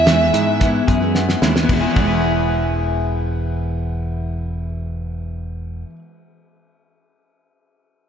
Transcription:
Already playing: picked electric bass E2, clean electric guitar E3 B3 E4, violin E5
0.06 steel-string acoustic guitar E3 G#3 B3 E4, clean electric guitar G#4, snare, closed hi-hat
0.33 picked electric bass G#2, steel-string acoustic guitar E3 G#3 B3 E4, clean electric guitar E4, closed hi-hat
0.60 steel-string acoustic guitar E3 G#3 B3 E4, clean electric guitar B3, kick, closed hi-hat
0.87 picked electric bass F#2, clean electric guitar G#4, kick, closed hi-hat
1.00 steel-string acoustic guitar G#3 B3 E4
1.15 clean electric guitar B3, snare
1.29 snare
1.42 picked electric bass D#2, steel-string acoustic guitar E3 G#3 B3 E4, clean electric guitar E4, snare
1.56 snare
1.62 steel-string acoustic guitar E3, clean electric guitar B3
1.69 picked electric bass E1, steel-string acoustic guitar G#3, kick, ride
1.73 steel-string acoustic guitar B3, clean electric guitar E4
1.80 steel-string acoustic guitar E4, clean electric guitar G#4
1.90 steel-string acoustic guitar E3, clean electric guitar B3
1.96 picked electric bass E1, steel-string acoustic guitar G#3, kick, ride
2.00 clean electric guitar E4
2.05 steel-string acoustic guitar B3, clean electric guitar G#4
2.10 steel-string acoustic guitar E4

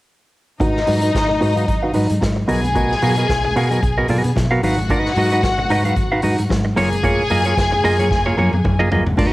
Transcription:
0.60 fingered electric bass G#1, clean electric guitar D#4 F#4 B4 D#5, string section D#4 D#5, kick, closed hi-hat, muted conga, low conga
0.77 snare
0.87 fingered electric bass G#2, clean electric guitar D#4 F#4 B4 D#5, open hi-hat, muted conga, high conga
1.01 clean electric guitar D#4 F#4 B4 D#5, closed hi-hat
1.14 fingered electric bass G#1, muted clean electric guitar stroke, kick, snare, closed hi-hat
1.28 muted clean electric guitar stroke, low conga
1.41 fingered electric bass G#2, clean electric guitar D#4 F#4 B4 D#5, open hi-hat, muted conga
1.56 clean electric guitar D#4 F#4 B4 F5, closed hi-hat, high conga
1.68 fingered electric bass G#1, kick, closed hi-hat, muted conga
1.82 clean electric guitar D#4 F#4 B4 F5
1.94 fingered electric bass G#2, clean electric guitar D#4 F#4 B4 D#5, open hi-hat, muted conga, high conga
2.09 fingered electric bass G#2, muted clean electric guitar stroke, closed hi-hat, high conga
2.21 fingered electric bass G#2, muted clean electric guitar stroke, kick, snare, closed hi-hat, high conga
2.36 muted clean electric guitar stroke
2.48 fingered electric bass B1, clean electric guitar B3 F#4 A#4 D#5, string section G#4 G#5, open hi-hat, muted conga, high conga
2.63 muted clean electric guitar stroke, closed hi-hat, low conga
2.75 clean electric guitar B3 F#4 A#4 D#5, kick, closed hi-hat, muted conga, low conga
2.91 snare
3.02 fingered electric bass B2, clean electric guitar B3 F#4 A#4 F5, open hi-hat, muted conga, high conga
3.16 clean electric guitar B3 F#4 A#4 D#5, closed hi-hat
3.29 fingered electric bass B1, kick, snare, closed hi-hat, muted conga
3.44 muted clean electric guitar stroke, low conga
3.56 fingered electric bass B2, clean electric guitar B3 F#4 A#4 F5, open hi-hat, muted conga
3.71 clean electric guitar B3 F#4 A#4 D#5, closed hi-hat, high conga
3.82 fingered electric bass B1, muted clean electric guitar stroke, kick, closed hi-hat, muted conga
3.98 clean electric guitar B3 F#4 A#4 D#5
4.08 fingered electric bass B2, clean electric guitar B3 F#4 A#4 D#5, open hi-hat, muted conga, high conga
4.24 fingered electric bass B2, muted clean electric guitar stroke, closed hi-hat, high conga
4.36 fingered electric bass B2, muted clean electric guitar stroke, kick, snare, closed hi-hat, muted conga, high conga
4.51 clean electric guitar B3 F#4 A#4 F5
4.63 fingered electric bass G#1, clean electric guitar D#4 F#4 B4 F5, string section F#4 F#5, open hi-hat, muted conga, high conga
4.77 closed hi-hat, low conga
4.89 clean electric guitar D#4 F#4 B4 D#5, kick, closed hi-hat, muted conga, low conga
5.05 snare
5.16 fingered electric bass G#2, clean electric guitar D#4 F#4 B4 D#5, open hi-hat, muted conga, high conga
5.30 clean electric guitar D#4 F#4 B4 D#5, closed hi-hat
5.43 fingered electric bass G#1, kick, snare, closed hi-hat
5.58 muted clean electric guitar stroke, low conga
5.70 fingered electric bass G#2, clean electric guitar D#4 F#4 B4 D#5, open hi-hat
5.85 clean electric guitar D#4 F#4 B4 F5, closed hi-hat, high conga
5.97 fingered electric bass G#1, kick, closed hi-hat, muted conga
6.12 clean electric guitar D#4 F#4 B4 F5
6.22 fingered electric bass G#2, clean electric guitar D#4 F#4 B4 D#5, open hi-hat, muted conga, high conga
6.38 fingered electric bass G#2, muted clean electric guitar stroke, closed hi-hat, high conga
6.49 fingered electric bass G#2, muted clean electric guitar stroke, kick, snare, closed hi-hat, muted conga, high conga
6.65 muted clean electric guitar stroke
6.76 fingered electric bass F#1, clean electric guitar A#3 F4 G#4 C#5, string section G#4 G#5, open hi-hat, muted conga, high conga
6.92 muted clean electric guitar stroke, closed hi-hat, low conga
7.03 clean electric guitar A#3 F4 G#4 C#5, kick, closed hi-hat, low conga
7.30 fingered electric bass F#2, clean electric guitar A#3 F4 G#4 D#5, open hi-hat, high conga
7.44 clean electric guitar A#3 F4 G#4 C#5, closed hi-hat
7.57 fingered electric bass F#1, muted clean electric guitar stroke, kick, snare, closed hi-hat, muted conga
7.72 muted clean electric guitar stroke, low conga
7.84 fingered electric bass F#2, clean electric guitar A#3 F4 G#4 D#5, open hi-hat
7.99 clean electric guitar A#3 F4 G#4 C#5, closed hi-hat, high conga
8.11 fingered electric bass F#1, muted clean electric guitar stroke, kick, snare, muted conga
8.26 clean electric guitar A#3 F4 G#4 C#5
8.37 fingered electric bass F#2, clean electric guitar A#3 F4 G#4 C#5, high tom, muted conga, high conga
8.53 fingered electric bass F#2, muted clean electric guitar stroke, high tom, high conga
8.64 fingered electric bass F#2, muted clean electric guitar stroke, kick, mid tom, high conga
8.79 clean electric guitar A#3 F4 G#4 D#5
8.91 fingered electric bass G1, clean electric guitar A#3 F4 G#4 D#5, floor tom, muted conga, high conga
9.06 muted clean electric guitar stroke, floor tom, low conga
9.17 fingered electric bass G#1, clean electric guitar D#4 F#4 B4 D#5, kick, crash, muted conga, low conga

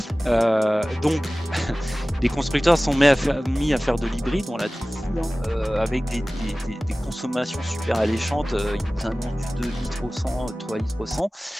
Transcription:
Already playing: supersaw synth E3 G3 B3 G4
0.10 kick
0.20 wobble bass E1, cross-stick, open hi-hat
0.41 closed hi-hat
0.62 closed hi-hat
0.83 wobble bass E2, closed hi-hat
1.04 closed hi-hat
1.07 closed hi-hat
1.11 closed hi-hat
1.25 snare, clap, closed hi-hat
1.46 closed hi-hat
1.56 closed hi-hat
1.67 wobble bass F1
1.88 open hi-hat
2.09 wobble bass E1, kick, closed hi-hat
2.30 wobble bass F1, closed hi-hat
2.41 cross-stick
2.51 closed hi-hat
2.72 closed hi-hat
2.75 closed hi-hat
2.79 closed hi-hat
2.93 wobble bass E1, snare, clap, closed hi-hat
3.14 wobble bass E1, closed hi-hat
3.25 closed hi-hat
3.45 kick
3.56 wobble bass E1, cross-stick, open hi-hat
3.76 wobble bass E1, closed hi-hat
3.98 closed hi-hat
4.18 wobble bass F1, closed hi-hat
4.40 closed hi-hat
4.43 closed hi-hat
4.46 closed hi-hat
4.60 snare, clap, closed hi-hat
4.81 wobble bass B1, closed hi-hat
4.92 closed hi-hat
5.02 wobble bass F1
5.23 open hi-hat
5.44 wobble bass E1, supersaw synth B4, kick, closed hi-hat
5.65 wobble bass F1, closed hi-hat
5.76 cross-stick
5.86 closed hi-hat
6.07 closed hi-hat
6.11 closed hi-hat
6.14 closed hi-hat
6.28 wobble bass E1, snare, clap, closed hi-hat
6.49 wobble bass E1, closed hi-hat
6.60 closed hi-hat
6.81 kick
6.91 wobble bass E1, cross-stick, open hi-hat
7.12 closed hi-hat
7.33 closed hi-hat
7.54 wobble bass E2, closed hi-hat
7.75 closed hi-hat
7.79 closed hi-hat
7.82 closed hi-hat
7.96 snare, clap, closed hi-hat
8.17 closed hi-hat
8.28 closed hi-hat
8.38 wobble bass F1
8.59 open hi-hat
8.80 wobble bass E1, kick, closed hi-hat
9.01 wobble bass F1, closed hi-hat
9.12 cross-stick
9.22 closed hi-hat
9.43 closed hi-hat
9.46 closed hi-hat
9.50 closed hi-hat
9.64 wobble bass E1, snare, clap, closed hi-hat
9.85 wobble bass E1, closed hi-hat
9.96 closed hi-hat
10.17 kick
10.27 wobble bass E1, cross-stick, open hi-hat
10.48 closed hi-hat
10.69 closed hi-hat
10.80 kick
10.90 closed hi-hat
11.11 wobble bass G1, closed hi-hat
11.14 closed hi-hat

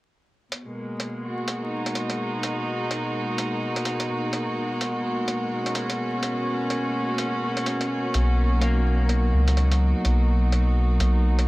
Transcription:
0.52 string section B2, closed hi-hat
0.66 string section G#3 A#3
1.00 closed hi-hat
1.26 string section F#4
1.48 closed hi-hat
1.62 string section D#4
1.86 closed hi-hat
1.95 closed hi-hat
2.10 closed hi-hat
2.43 closed hi-hat
2.91 closed hi-hat
3.38 closed hi-hat
3.76 closed hi-hat
3.85 closed hi-hat
4.00 closed hi-hat
4.33 closed hi-hat
4.81 closed hi-hat
5.28 closed hi-hat
5.59 string section C#4
5.66 closed hi-hat
5.75 closed hi-hat
5.90 closed hi-hat
6.23 closed hi-hat
6.70 closed hi-hat
7.18 closed hi-hat
7.57 closed hi-hat
7.66 closed hi-hat
7.81 closed hi-hat
8.14 sub bass B1, closed hi-hat
8.49 string section F#3 D#4
8.61 clean electric guitar A#3, closed hi-hat
9.09 closed hi-hat
9.33 sub bass C#2
9.48 closed hi-hat
9.57 closed hi-hat
9.72 closed hi-hat
10.05 sub bass B1, closed hi-hat
10.52 closed hi-hat
11.00 sub bass B1, closed hi-hat
11.39 closed hi-hat

